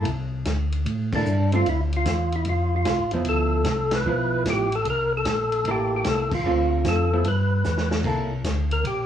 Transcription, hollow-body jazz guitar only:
1.15 A#3 E4 A4
1.53 D3 A3 C4 F4
3.14 F3 B3 E4
4.06 F3 B3 E4
5.67 A#3 E4 A4
6.46 D3 A3 C4 F4
7.13 F3 B3 E4
8.05 A#3 E4 A4

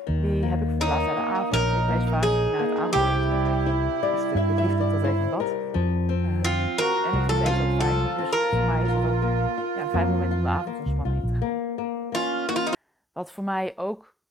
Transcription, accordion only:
0.82 A#3
1.51 D#4
2.21 D#4
2.93 E4
6.45 C4
6.80 F#4
7.31 F4
7.48 C#4
7.82 F4
8.35 F4
12.13 C#4
12.49 D#4
12.59 C#4
12.68 C4

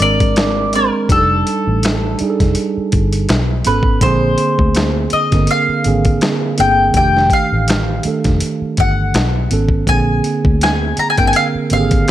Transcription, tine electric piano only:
Already playing: D4 A#4
0.00 G#3 C4 D4 A#4
0.75 G#3 C4 D4 A#4
1.09 G3 D4 D#4 G4
1.19 A4
2.20 G3 D4 D#4 G#4
2.30 A4
3.65 D#3 B3 C#4 A4
4.03 D3 A#3 C4 G#4
5.31 D3 A#3 C4 A#4
5.85 D3 A#3 C4 G#4
6.58 D3 A#3 C4 G#4
6.94 D#3 A3 D4 G4
8.04 D#3 A3 D4 A4
9.50 D#3 B3 C#4 A4
9.88 D3 A#3 C4 G#4
11.17 D3 A#3 C4 A#4
11.71 D3 A#3 C4 G4
11.80 G#4

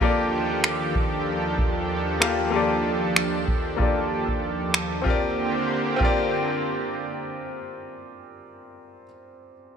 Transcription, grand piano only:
0.00 A#3 F4 G4 A4 D5
2.20 A#3 F4 G4 A4 F5
2.50 A#3 F4 G4
2.55 A4 D5
3.76 A#3 F4 G4
3.81 A4 D5
5.02 C4 F4
5.06 G4 A#4
5.10 D5
5.96 C4 F4
6.01 G4 A#4 D5

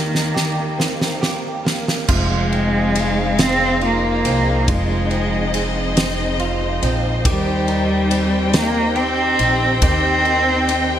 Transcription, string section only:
Already playing: D#2 D#3 G3 A#3
2.09 D#4 G#4 C5 F5
4.68 D#5
7.25 D#4 G4 G5

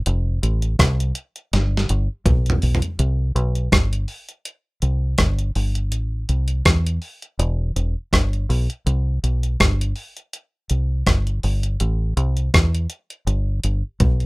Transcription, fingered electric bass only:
0.07 F1
0.43 A1
0.79 C2
1.53 G1
1.90 G1
2.26 B1
2.63 B1
2.99 C2
3.36 B1
3.73 G1
4.82 C2
5.19 G1
5.56 G1
5.92 A1
6.29 C2
6.66 E2
7.39 E1
7.76 E1
8.13 G1
8.50 B1
8.87 C2
9.24 B1
9.61 G1
10.71 C2
11.07 G1
11.44 G1
11.81 A1
12.17 C2
12.54 E2
13.27 G1
13.64 G1
14.01 B1

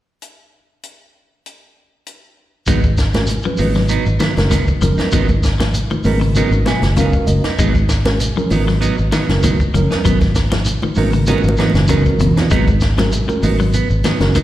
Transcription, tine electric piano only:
3.14 G#3 C#4 F#4 A#4
3.45 F#3 G#3 C#4 B4
4.37 G#3 C#4 F#4 A#4
4.81 F#3 G#3 C#4 A#4
6.05 G#3 C#4 F#4 A#4
6.35 G#3 C#4 F#4 A#4
6.67 G#5
6.96 G#3 C#4 F#4 A#4 F5
7.27 D#5
8.05 G#3 C#4 F#4 A#4
8.36 F#3 G#3 C#4 A#4
9.28 G#3 C#4 F#4 A#4
9.74 F#3 G#3 C#4 A#4
10.97 G#3 C#4 F#4 A#4
11.28 G#3 C#4 F#4 A#4
11.88 G#3 C#4 F#4 A#4
12.97 G#3 C#4 F#4 A#4
13.27 G#3 C#4 F#4 A#4
14.19 G#3 C#4 F#4 A#4

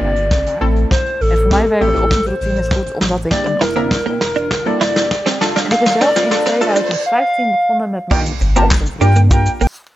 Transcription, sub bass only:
0.01 G1
0.61 A1
1.21 A1
1.81 A1
1.96 A1
2.41 A1
3.01 A1
3.61 E1
4.21 E1
4.36 E1
4.81 E1
5.41 F1
6.01 F1
6.61 F1
6.76 F1
8.41 G1
9.01 G2
9.61 G1

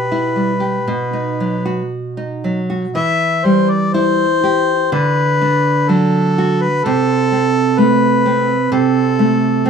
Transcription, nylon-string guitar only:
Already playing: B2 G4
0.12 E4
0.36 G3
0.60 G4
0.88 B2
1.13 D#4
1.40 F#3
1.65 F#4
2.17 D#4
2.44 F#3
2.70 F#4
2.95 E3
3.45 G3
3.94 E4
4.43 G4
4.92 D3
5.42 D4
5.89 F#3
6.38 F#4
6.86 C3
7.32 C4
7.78 A3
8.26 C4
8.72 C3
9.19 A3
9.65 C4

